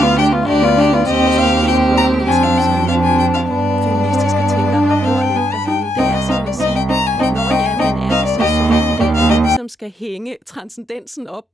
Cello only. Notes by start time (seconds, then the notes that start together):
Already playing: D2
0.49 D2
1.08 D#2
2.28 F2
3.49 G2
5.98 C2
6.59 C2
7.20 C2
7.80 C2
8.40 D#2
9.00 D#2